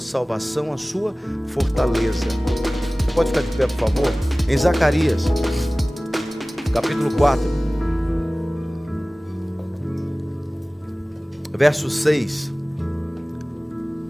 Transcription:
1.60 2.14 G#1 loud
1.60 kick loud
1.60 closed hi-hat loud
1.60 closed hi-hat medium
1.60 tambourine soft
1.70 closed hi-hat soft
1.75 2.43 B3 medium
1.75 2.45 D#4 medium
1.75 2.46 F#4 medium
1.75 kick medium
1.75 closed hi-hat medium
1.75 tambourine soft
1.81 2.47 A#4 loud
1.87 closed hi-hat soft
1.95 snare loud
1.95 closed hi-hat medium
1.95 tambourine soft
2.12 2.46 B1 medium
2.12 snare soft
2.12 closed hi-hat medium
2.12 tambourine soft
2.22 snare medium
2.30 closed hi-hat medium
2.30 tambourine soft
2.45 3.54 F#1 loud
2.45 3.13 B3 medium
2.45 3.15 D#4 medium
2.45 kick loud
2.45 snare loud
2.45 closed hi-hat medium
2.45 tambourine soft
2.49 3.16 F#4 medium
2.49 3.17 A#4 loud
2.57 closed hi-hat soft
2.57 tambourine medium
2.65 snare loud
2.65 snare soft
2.65 closed hi-hat loud
2.65 closed hi-hat medium
2.65 tambourine soft
2.74 snare loud
2.74 closed hi-hat soft
2.74 closed hi-hat medium
2.82 snare loud
2.82 closed hi-hat medium
2.82 open hi-hat medium
2.91 tambourine soft
2.99 kick loud
2.99 snare soft
2.99 closed hi-hat loud
2.99 closed hi-hat medium
2.99 tambourine medium
3.08 snare loud
3.08 closed hi-hat soft
3.08 closed hi-hat medium
3.14 3.93 B3 medium
3.14 3.94 D#4 medium
3.14 3.95 F#4 medium
3.14 closed hi-hat medium
3.14 tambourine soft
3.20 3.96 A#4 medium
3.26 snare soft
3.26 closed hi-hat soft
3.26 closed hi-hat medium
3.34 snare loud
3.34 closed hi-hat medium
3.34 tambourine soft
3.45 snare soft
3.52 3.86 B1 medium
3.52 closed hi-hat medium
3.52 tambourine soft
3.61 snare medium
3.69 closed hi-hat medium
3.69 tambourine soft
3.79 snare soft
3.87 4.21 G#1 loud
3.87 kick loud
3.87 closed hi-hat medium
3.87 tambourine soft
3.95 4.03 B3 medium
3.95 4.04 D#4 medium
3.95 4.04 F#4 medium
3.95 4.05 C#5 loud
3.95 snare soft
3.95 closed hi-hat soft
3.95 tambourine medium
4.04 snare loud
4.04 closed hi-hat medium
4.04 tambourine soft
4.14 closed hi-hat soft
4.22 4.38 C#2 medium
4.22 closed hi-hat medium
4.22 open hi-hat medium
4.31 snare medium
4.31 tambourine soft
4.39 4.93 C#2 loud
4.39 kick loud
4.39 closed hi-hat medium
4.39 tambourine soft
4.49 closed hi-hat soft
4.54 5.22 B3 loud
4.54 5.24 D#4 medium
4.54 5.25 E4 medium
4.54 kick medium
4.54 closed hi-hat medium
4.54 tambourine soft
4.59 5.26 G#4 loud
4.66 closed hi-hat soft
4.74 snare loud
4.74 closed hi-hat medium
4.74 tambourine soft
4.91 5.25 E2 medium
4.91 snare soft
4.91 closed hi-hat medium
4.91 tambourine soft
5.01 snare medium
5.09 closed hi-hat medium
5.09 tambourine soft
5.23 5.78 B1 loud
5.23 5.93 B3 medium
5.23 5.94 D#4 medium
5.23 kick loud
5.23 closed hi-hat medium
5.23 tambourine soft
5.27 5.95 E4 medium
5.27 5.96 G#4 loud
5.36 snare soft
5.36 closed hi-hat soft
5.36 tambourine medium
5.44 snare loud
5.44 closed hi-hat medium
5.44 tambourine soft
5.54 closed hi-hat soft
5.61 closed hi-hat medium
5.61 open hi-hat medium
5.71 tambourine soft
5.79 kick loud
5.79 closed hi-hat medium
5.79 tambourine medium
5.88 closed hi-hat soft
5.96 closed hi-hat medium
5.96 tambourine soft
6.06 closed hi-hat soft
6.14 snare loud
6.14 closed hi-hat medium
6.14 tambourine soft
6.31 closed hi-hat medium
6.31 tambourine soft
6.41 snare medium
6.49 closed hi-hat medium
6.49 tambourine soft
6.58 snare soft
6.66 kick loud
6.66 closed hi-hat medium
6.66 tambourine soft
6.76 snare soft
6.76 closed hi-hat soft
6.76 tambourine medium
6.84 snare loud
6.84 closed hi-hat medium
6.84 tambourine soft
6.93 closed hi-hat soft
7.01 open hi-hat medium
7.10 11.07 B3 medium
7.10 tambourine soft
7.17 8.19 G#1 medium
7.17 11.10 D#4 medium
7.17 11.13 F#4 medium
7.17 kick loud
7.17 crash medium
7.23 11.16 A#4 medium

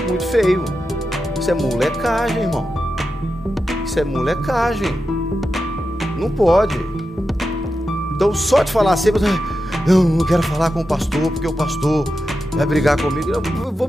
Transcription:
0.00 0.18 E1 loud
0.00 0.20 E2 medium
0.00 0.43 D3 medium
0.00 0.42 E3 medium
0.00 0.90 G3 loud
0.00 1.13 B3 medium
0.00 1.36 E4 medium
0.00 2.72 E4 medium
0.00 0.89 G4 medium
0.00 0.40 B4 loud
0.00 2.72 B4 medium
0.00 2.72 D5 medium
0.00 2.72 G5 medium
0.00 0.42 D6 loud
0.08 closed hi-hat medium
0.20 0.87 B1 loud
0.20 closed hi-hat medium
0.32 closed hi-hat medium
0.43 1.35 E3 loud
0.43 1.81 D6 loud
0.43 closed hi-hat medium
0.66 1.12 D3 medium
0.66 closed hi-hat medium
0.90 1.23 E1 loud
0.90 2.06 E2 medium
0.90 2.29 G4 medium
0.90 closed hi-hat medium
1.01 closed hi-hat medium
1.13 2.29 D3 medium
1.13 2.25 D5 medium
1.13 clap loud
1.13 closed hi-hat medium
1.25 1.58 E1 loud
1.25 closed hi-hat medium
1.36 2.28 E3 medium
1.36 3.68 E4 medium
1.36 closed hi-hat medium
1.59 2.04 D1 loud
1.59 2.76 G3 loud
1.59 open hi-hat medium
1.71 closed hi-hat medium
1.83 2.76 B3 medium
1.83 2.75 D6 loud
1.83 clap loud
1.83 closed hi-hat medium
1.94 closed hi-hat medium
2.06 2.51 E1 loud
2.06 closed hi-hat medium
2.18 closed hi-hat medium
2.29 2.76 E3 loud
2.29 4.61 G4 medium
2.29 2.51 E5 medium
2.29 clap loud
2.29 closed hi-hat medium
2.52 2.75 E1 loud
2.52 2.76 D3 medium
2.52 2.75 G5 medium
2.52 closed hi-hat medium
2.76 2.98 E1 loud
2.76 3.92 E2 medium
2.76 4.14 D6 loud
2.99 3.44 E1 loud
2.99 4.15 D3 medium
2.99 clap medium
3.22 4.14 E3 medium
3.45 3.90 D1 loud
3.45 4.62 G3 loud
3.57 kick medium
3.69 4.85 B3 medium
3.69 5.08 E4 medium
3.69 clap loud
3.92 4.81 E1 loud
4.15 5.07 E3 medium
4.15 5.54 D6 loud
4.38 4.84 D3 medium
4.62 5.78 E2 medium
4.62 6.01 G4 medium
4.85 5.10 E1 loud
4.85 6.01 D3 medium
4.85 clap medium
5.08 5.21 D1 loud
5.08 6.00 E3 medium
5.08 7.41 E4 medium
5.20 5.31 E1 loud
5.31 5.56 E1 loud
5.31 6.48 G3 medium
5.43 kick medium
5.55 5.68 B1 loud
5.55 6.48 B3 medium
5.55 6.47 D6 loud
5.55 clap loud
5.66 5.77 E1 loud
5.78 6.23 B1 loud
6.01 6.48 E3 loud
6.01 8.33 G4 medium
6.01 clap loud
6.25 6.47 D1 loud
6.25 6.48 D3 medium
6.48 6.70 E1 loud
6.48 7.64 E2 medium
6.48 7.86 D6 loud
6.71 6.93 E1 loud
6.71 7.87 D3 medium
6.71 clap medium
6.94 7.86 E3 medium
7.18 7.62 E1 loud
7.18 8.34 G3 loud
7.29 kick medium
7.41 8.57 B3 medium
7.41 8.80 E4 medium
7.41 clap loud
7.64 8.53 B1 loud
7.87 8.79 E3 loud
7.87 9.26 D6 loud
8.11 8.56 D3 medium
8.34 9.50 E2 medium
8.34 9.73 G4 medium
8.57 9.02 E1 loud
8.57 9.73 D3 medium
8.57 clap medium
8.80 9.72 E3 medium
8.80 11.13 E4 medium
9.04 9.48 D1 loud
9.04 10.20 G3 medium
9.15 kick medium
9.27 10.20 B3 medium
9.27 10.20 D6 loud
9.27 clap loud
9.50 9.95 E1 loud
9.73 10.20 E3 medium
9.73 12.06 G4 medium
9.73 clap loud
9.97 10.19 E1 loud
9.97 10.20 D3 medium
10.20 10.42 E1 loud
10.20 11.36 E2 medium
10.20 11.58 D6 loud
10.20 closed hi-hat medium
10.31 closed hi-hat soft
10.43 10.88 E1 loud
10.43 11.60 D3 medium
10.43 clap medium
10.43 closed hi-hat medium
10.55 closed hi-hat medium
10.66 11.58 E3 medium
10.66 closed hi-hat medium
10.90 11.34 D1 loud
10.90 12.06 G3 loud
10.90 closed hi-hat medium
11.01 kick medium
11.01 closed hi-hat medium
11.13 12.29 B3 medium
11.13 12.52 E4 medium
11.13 clap loud
11.13 closed hi-hat medium
11.25 closed hi-hat medium
11.36 12.26 E1 loud
11.36 closed hi-hat medium
11.48 closed hi-hat medium
11.59 12.51 E3 medium
11.59 12.98 D6 loud
11.59 closed hi-hat medium
11.83 12.28 D3 medium
11.83 closed hi-hat medium
12.06 13.22 E2 medium
12.06 13.45 G4 medium
12.06 closed hi-hat medium
12.18 closed hi-hat soft
12.29 12.54 E1 loud
12.29 13.46 D3 medium
12.29 clap loud
12.29 closed hi-hat medium
12.41 closed hi-hat medium
12.52 12.66 D1 loud
12.52 13.44 E3 medium
12.52 13.64 E4 medium
12.52 closed hi-hat medium
12.64 12.75 E1 loud
12.76 13.01 E1 loud
12.76 13.64 G3 medium
12.76 open hi-hat medium
12.87 kick medium
12.87 closed hi-hat medium
12.99 13.12 B1 loud
12.99 13.64 B3 medium
12.99 13.64 D6 loud
12.99 clap loud
12.99 closed hi-hat medium
13.11 13.22 E1 loud
13.11 closed hi-hat medium
13.22 13.64 B1 loud
13.22 closed hi-hat medium
13.34 closed hi-hat medium
13.45 13.64 E3 loud
13.45 13.64 G4 medium
13.45 clap medium
13.45 closed hi-hat medium

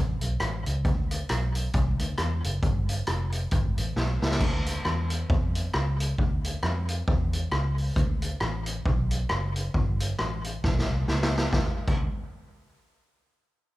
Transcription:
0.00 0.18 A1 medium
0.21 0.38 B1 medium
0.21 closed hi-hat medium
0.40 0.62 A1 medium
0.40 cross-stick loud
0.40 closed hi-hat medium
0.66 0.82 C#2 medium
0.66 closed hi-hat medium
0.85 1.23 D2 loud
0.85 kick loud
0.85 closed hi-hat medium
1.11 closed hi-hat loud
1.29 1.68 B1 medium
1.29 cross-stick loud
1.29 closed hi-hat medium
1.55 closed hi-hat medium
1.73 1.96 C2 loud
1.73 kick loud
1.73 closed hi-hat medium
1.99 2.16 D2 medium
1.99 closed hi-hat medium
2.18 2.40 E2 loud
2.18 cross-stick loud
2.18 closed hi-hat medium
2.44 2.60 F#1 medium
2.44 closed hi-hat medium
2.63 3.01 G1 loud
2.63 kick loud
2.63 closed hi-hat medium
2.89 closed hi-hat loud
3.07 3.45 F1 medium
3.07 cross-stick loud
3.07 closed hi-hat medium
3.32 closed hi-hat medium
3.51 3.74 G1 medium
3.51 kick loud
3.51 closed hi-hat medium
3.78 3.94 A1 medium
3.78 closed hi-hat medium
3.96 4.18 B1 loud
3.96 snare medium
4.22 4.38 C#2 medium
4.22 snare medium
4.31 snare medium
4.40 4.78 D2 loud
4.40 kick loud
4.40 crash loud
4.66 closed hi-hat loud
4.85 5.23 E2 loud
4.85 cross-stick loud
5.10 closed hi-hat medium
5.30 5.68 F2 medium
5.30 kick loud
5.55 closed hi-hat medium
5.74 6.12 C#2 loud
5.74 cross-stick loud
6.00 closed hi-hat medium
6.18 6.56 D2 loud
6.18 kick loud
6.44 closed hi-hat loud
6.63 7.01 F2 medium
6.63 cross-stick loud
6.88 closed hi-hat medium
7.08 7.46 E2 medium
7.08 kick loud
7.33 closed hi-hat medium
7.52 7.90 C#2 loud
7.52 cross-stick loud
7.78 open hi-hat medium
7.96 8.34 D2 loud
7.96 kick loud
7.96 hi-hat pedal medium
8.22 closed hi-hat loud
8.40 8.79 A1 loud
8.40 cross-stick loud
8.66 closed hi-hat medium
8.86 9.23 B1 loud
8.86 kick loud
9.11 closed hi-hat medium
9.29 9.68 F#1 loud
9.29 cross-stick loud
9.56 closed hi-hat medium
9.74 10.12 G1 loud
9.74 kick loud
10.00 closed hi-hat loud
10.19 10.57 A1 medium
10.19 cross-stick loud
10.44 closed hi-hat medium
10.64 10.86 B1 loud
10.64 kick loud
10.64 snare medium
10.79 snare medium
10.89 11.05 C2 medium
11.08 11.46 C#2 medium
11.08 snare medium
11.23 snare loud
11.37 snare medium
11.53 11.67 D2 loud
11.53 kick loud
11.53 snare medium
11.88 12.08 D2 loud
11.88 kick loud
11.88 crash medium

